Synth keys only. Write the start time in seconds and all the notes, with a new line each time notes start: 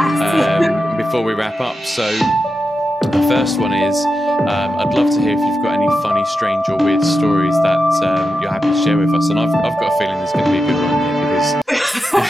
Already playing: E3 D4 E5 D6
0.15 E5
2.21 A5
2.44 D5
3.13 D4
3.36 B3
3.59 A5
3.81 D5
4.04 A5
4.27 D5
4.96 D4
5.19 B3
5.42 A5
5.65 D5
5.88 D6
6.10 E5
6.79 D4
7.02 E3
7.25 D6
7.48 E5
7.71 D6
7.94 E5
8.62 D4
8.85 E3
9.08 D6
9.31 E5
9.54 A5
9.77 D5
10.46 D4
10.69 B3
10.92 A5
11.14 D5
11.37 A5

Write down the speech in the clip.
um, before we wrap up. So the first one is um, I'd love to hear if you've got any funny, strange, or weird stories that um, you're happy to share with us. And I've, I've got a feeling there's going to be a good one here because